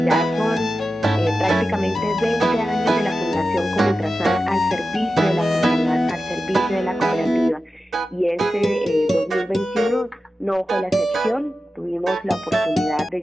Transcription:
0.10 0.55 E3 medium
0.10 0.55 G#3 medium
0.10 0.20 B3 medium
0.10 0.55 B3 medium
0.10 0.22 B3 medium
0.10 0.20 E4 medium
0.10 0.55 E4 medium
0.10 0.22 E4 medium
0.10 0.21 B4 loud
0.10 0.21 G#5 loud
0.10 0.33 B5 loud
0.34 0.58 G#5 medium
0.57 1.44 A2 medium
0.57 0.80 A5 loud
0.80 1.05 C#5 medium
1.03 1.47 G#2 medium
1.03 1.12 A3 medium
1.03 1.14 A3 medium
1.03 1.14 C#4 medium
1.03 1.12 E4 medium
1.03 1.14 E4 medium
1.03 1.13 C#5 medium
1.03 1.29 E5 medium
1.03 1.13 A5 medium
1.27 1.51 A5 loud
1.48 1.93 F#2 medium
1.48 1.58 A3 medium
1.48 1.60 A3 medium
1.48 1.60 C#4 medium
1.48 1.58 E4 loud
1.48 1.60 E4 medium
1.48 1.58 C#5 medium
1.48 1.73 G#5 medium
1.48 1.58 A5 loud
1.73 1.97 A5 loud
1.95 2.83 E2 medium
1.95 2.20 B5 loud
2.19 2.42 G#5 loud
2.40 2.85 E3 medium
2.40 2.85 G#3 medium
2.40 2.50 B3 medium
2.40 2.52 B3 medium
2.40 2.86 B3 loud
2.40 2.50 E4 medium
2.40 2.52 E4 medium
2.40 2.86 E4 medium
2.40 2.50 B4 medium
2.40 2.65 E5 medium
2.40 2.50 G#5 medium
2.66 2.89 F#5 loud
2.86 3.31 E3 medium
2.86 3.31 G#3 medium
2.86 2.96 B3 medium
2.86 2.98 B3 medium
2.86 3.31 B3 loud
2.86 2.96 E4 medium
2.86 2.98 E4 medium
2.86 3.31 E4 medium
2.86 2.96 B4 medium
2.86 2.96 G#5 medium
2.86 3.13 G#5 loud
3.12 3.34 A5 medium
3.33 3.79 F#2 medium
3.33 3.59 A#5 loud
3.58 3.82 G#5 loud
3.78 4.23 G#2 loud
3.78 3.88 A#3 medium
3.78 3.89 A#3 medium
3.78 3.90 C#4 medium
3.78 3.88 F#4 medium
3.78 3.90 F#4 medium
3.78 3.88 C#5 medium
3.78 3.88 F#5 medium
3.78 4.03 F#5 medium
4.03 4.27 E5 loud
4.24 4.69 F#2 medium
4.24 4.34 A#3 medium
4.24 4.35 A#3 medium
4.24 4.36 C#4 medium
4.24 4.34 F#4 medium
4.24 4.36 F#4 medium
4.24 4.34 C#5 loud
4.24 4.34 F#5 medium
4.24 4.49 F#5 medium
4.49 4.73 A#5 loud
4.71 5.58 E2 medium
4.71 4.97 G#5 medium
4.95 5.18 F#5 loud
5.16 5.60 E3 loud
5.16 5.61 G#3 medium
5.16 5.26 B3 medium
5.16 5.61 B3 medium
5.16 5.28 B3 medium
5.16 5.26 E4 medium
5.16 5.61 E4 loud
5.16 5.28 E4 medium
5.16 5.26 B4 loud
5.16 5.39 E5 loud
5.16 5.26 G#5 loud
5.40 5.64 D#5 loud
5.62 6.06 E3 medium
5.62 6.07 G#3 medium
5.62 5.72 B3 medium
5.62 6.07 B3 medium
5.62 5.74 B3 medium
5.62 5.72 E4 medium
5.62 5.74 E4 medium
5.62 6.07 E4 medium
5.62 5.72 B4 loud
5.62 5.86 E5 loud
5.62 5.72 G#5 loud
5.86 6.10 F#5 medium
6.09 6.97 E2 medium
6.09 6.79 G#5 loud
6.54 6.98 E3 medium
6.54 6.99 G#3 loud
6.54 6.64 B3 medium
6.54 6.65 B3 medium
6.54 6.99 B3 medium
6.54 6.64 E4 medium
6.54 6.66 E4 medium
6.54 6.99 E4 loud
6.54 6.64 B4 medium
6.54 6.64 G#5 medium
7.01 7.24 E3 medium
7.01 7.24 G#3 medium
7.01 7.10 B3 medium
7.01 7.12 B3 medium
7.01 7.24 B3 medium
7.01 7.10 E4 medium
7.01 7.12 E4 medium
7.01 7.24 E4 loud
7.01 7.10 B4 medium
7.01 7.11 G#5 loud
7.25 7.47 B3 medium
7.25 7.46 E4 medium
7.93 8.02 B3 medium
7.93 8.02 E4 medium
7.93 8.02 B4 medium
7.93 8.03 G#5 medium
8.39 8.48 B3 medium
8.39 8.48 E4 loud
8.39 8.63 G#4 medium
8.39 8.48 B4 loud
8.39 8.49 G#5 loud
8.63 8.84 B4 loud
8.86 9.09 A#4 medium
9.09 9.22 C#5 loud
9.30 9.40 A#3 medium
9.30 9.40 F#4 loud
9.30 9.40 C#5 medium
9.30 9.40 F#5 loud
9.55 9.77 B4 medium
9.76 9.86 A#3 loud
9.76 9.86 F#4 medium
9.76 10.00 A#4 medium
9.76 9.86 C#5 loud
9.76 9.86 F#5 loud
10.69 10.78 B3 medium
10.69 10.78 E4 medium
10.69 10.78 B4 medium
10.69 10.79 G#5 medium
10.92 11.14 D5 loud
11.14 11.24 B3 medium
11.14 11.24 E4 medium
11.14 11.29 B4 medium
11.14 11.24 B4 medium
11.14 11.24 G#5 loud
12.06 12.16 A3 medium
12.06 12.16 E4 medium
12.06 12.16 C#5 loud
12.06 12.17 A5 medium
12.30 12.51 D#5 loud
12.52 12.62 A3 medium
12.52 12.62 E4 medium
12.52 12.62 C#5 loud
12.52 12.76 E5 medium
12.52 12.63 A5 loud
12.76 12.98 F#5 loud
12.99 13.09 G#5 medium

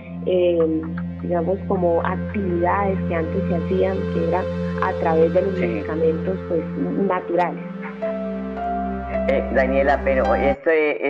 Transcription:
0.00 7.42 F2 medium
0.00 7.48 F3 medium
0.00 7.48 C4 medium
0.00 0.53 E5 medium
1.60 7.48 C5 medium
1.72 10.55 A4 medium
7.47 10.55 C2 medium
7.47 10.55 C3 medium
7.47 10.55 G3 medium
7.85 10.55 C4 medium
7.85 10.55 G4 medium
8.02 8.60 E5 medium
8.57 9.15 F5 medium
9.14 10.28 E5 medium
10.25 10.55 G5 loud

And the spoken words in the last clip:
eh, digamos, como actividades que antes se hacían, que era a través de los medicamentos pues naturales. Eh, Daniela, pero este,